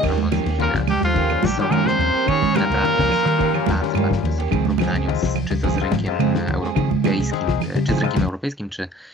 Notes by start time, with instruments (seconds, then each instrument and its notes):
0.02 fingered electric bass D#2, clean electric guitar D#3 A#3 C#4 G4, kick, crash, high conga, claves
0.18 muted clean electric guitar stroke, high conga
0.32 clean electric guitar D#3 F3 A#3 C#4 G4, snare, ride bell, high conga, claves
0.46 fingered electric bass D#2, clean electric guitar A#3 C#4 G4, snare, ride bell
0.59 baritone saxophone A#2, clean electric guitar D#3, tine electric piano G3 A#3 C#4 F4, trombone A#3, trumpet A#4, muted clean electric guitar stroke, ride bell, high conga
0.73 fingered electric bass C#2, clean electric guitar F3, kick, snare
0.87 baritone saxophone G2, trombone G3, trumpet G4, muted clean electric guitar stroke, open hi-hat, high conga, low conga, claves
1.01 fingered electric bass D#2, baritone saxophone F2, clean electric guitar G3, trumpet F4, muted clean electric guitar stroke, ride bell
1.06 trombone F3
1.14 clean electric guitar D#3 A#3 C#4 G4, tine electric piano C#4 F4, muted clean electric guitar stroke, kick, ride bell, high conga
1.30 tine electric piano G3 A#3 C#4 F4, muted clean electric guitar stroke, low conga, claves
1.42 fingered electric bass A#1, clean electric guitar F3, trombone G3, trumpet G4, muted clean electric guitar stroke, kick, snare, ride bell, high conga
1.47 baritone saxophone G2
1.57 baritone saxophone G2, clean electric guitar D#3, tine electric piano G3 A#3 C#4 F4, trombone G3, trumpet G4, muted fingered electric bass stroke, snare, ride bell
1.71 baritone saxophone A#2, fingered electric bass D#3, clean electric guitar D#3 A#3 C#4 G4, trombone A#3, trumpet A#4, ride bell, high conga, claves
1.85 baritone saxophone C3, clean electric guitar D#3, trombone C4, trumpet C5, muted clean electric guitar stroke, snare, high conga
1.98 fingered electric bass D#2, muted clean electric guitar stroke, ride bell, low conga
2.14 clean electric guitar A#3 C#4 G4
2.26 baritone saxophone C#3, clean electric guitar D#3 A#3 C#4 G4, fingered electric bass D#3, trombone C#4, trumpet C#5, kick, ride bell, high conga, claves
2.42 muted clean electric guitar stroke, kick, snare, high conga
2.55 baritone saxophone A#2, clean electric guitar D#3 G3 A#3 C#4 G4, trombone A#3, trumpet A#4, snare, ride bell, high conga, claves
2.69 fingered electric bass C#2, clean electric guitar A#3 C#4, muted clean electric guitar stroke, ride bell
2.83 clean electric guitar D#3, tine electric piano G3 A#3 C#4 F4, muted clean electric guitar stroke, ride bell, high conga
2.99 fingered electric bass C#2, clean electric guitar F3, kick, snare
3.12 muted clean electric guitar stroke, snare, open hi-hat, low conga, claves
3.25 fingered electric bass D#3, clean electric guitar G3, muted clean electric guitar stroke, ride bell
3.39 clean electric guitar D#3 A#3 C#4 G4, tine electric piano C#4 F4, kick, ride bell, high conga
3.54 tine electric piano G3 A#3 C#4 F4, muted clean electric guitar stroke, low conga, claves
3.66 fingered electric bass D#2, clean electric guitar F3, muted clean electric guitar stroke, kick, snare, ride bell, high conga
3.81 clean electric guitar D#3, tine electric piano G3 A#3 C#4 F4, snare, ride bell
3.94 fingered electric bass G2, clean electric guitar D#3 A#3 C#4 G4, ride bell, high conga, claves
4.10 clean electric guitar D#3, muted clean electric guitar stroke, kick, snare
4.23 fingered electric bass D#2, muted clean electric guitar stroke, ride bell, low conga
4.38 clean electric guitar A#3 C#4 G4, ride bell
4.50 fingered electric bass C#2, clean electric guitar D#3 F3 G#3 C4 G#4, kick, ride bell, high conga, claves
4.65 muted clean electric guitar stroke, snare, high conga
4.78 clean electric guitar F3 G#3 C4 G#4, snare, ride bell, high conga, claves
4.93 fingered electric bass C#2, clean electric guitar G#3 C4 G#4, ride bell
5.07 clean electric guitar D#3, tine electric piano G#3 C4 D#4 F4, muted clean electric guitar stroke, ride bell, high conga
5.22 fingered electric bass C2, clean electric guitar F3, kick, snare
5.35 muted clean electric guitar stroke, open hi-hat, low conga, claves
5.50 fingered electric bass C#2, clean electric guitar G3, muted clean electric guitar stroke, ride bell
5.63 clean electric guitar D#3 F3 G#3 C4 G#4, tine electric piano D#4 F4, kick, ride bell, high conga
5.78 tine electric piano G#3 C4 D#4 F4, muted clean electric guitar stroke, claves
5.92 fingered electric bass G#1, clean electric guitar F3, muted clean electric guitar stroke, kick, snare, ride bell, high conga
6.06 tine electric piano G#3 C4 D#4 F4, muted fingered electric bass stroke, muted clean electric guitar stroke, ride bell
6.19 fingered electric bass C#3, clean electric guitar F3 G#3 C4 G#4, ride bell, high conga, claves
6.34 clean electric guitar D#3, muted clean electric guitar stroke, snare
6.47 fingered electric bass C#2, muted clean electric guitar stroke, ride bell, low conga
6.61 clean electric guitar G#3 C4 G#4, muted fingered electric bass stroke, snare
6.75 fingered electric bass C#3, clean electric guitar D#3 F3 G#3 C4 G#4, kick, ride bell, high conga, claves
6.90 muted clean electric guitar stroke, kick, high conga
7.03 clean electric guitar F3 G#3 C4 G#4, snare, ride bell, high conga, claves
7.18 fingered electric bass C2, clean electric guitar G#3 G#4, snare, ride bell
7.32 clean electric guitar D#3, tine electric piano G#3 C4 D#4 G#4, muted clean electric guitar stroke, ride bell, high conga
7.47 fingered electric bass C2, clean electric guitar F3, kick, snare
7.60 muted clean electric guitar stroke, snare, open hi-hat, low conga, claves
7.75 fingered electric bass C#3, clean electric guitar G3, muted clean electric guitar stroke, ride bell
7.88 clean electric guitar D#3 F3 C4 G#4, tine electric piano D#4 F4, muted clean electric guitar stroke, kick, ride bell, high conga
8.03 tine electric piano G#3 C4 D#4 F4, muted clean electric guitar stroke, claves
8.16 fingered electric bass C#2, clean electric guitar F3, muted clean electric guitar stroke, kick, snare, ride bell, high conga